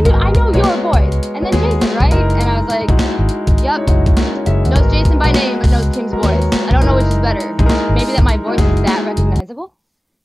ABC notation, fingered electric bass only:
X:1
M:4/4
L:1/16
Q:"Swing 16ths" 1/4=102
K:F#mix
V:1 name="Fingered electric bass" clef=bass
G,,,2 z B,,, z2 C,,2 z2 D,,2 z B,,, F,,,2- | F,,,2 z A,,, z G,,, z G,,, z2 F,,,2 z2 F,,, D,, | G,,,2 z B,,, z2 C,,2 z2 D,,2 z B,,, F,,,2- | F,,,2 z A,,, z G,,, z G,,, z2 F,,,2 z2 F,,, D,, |]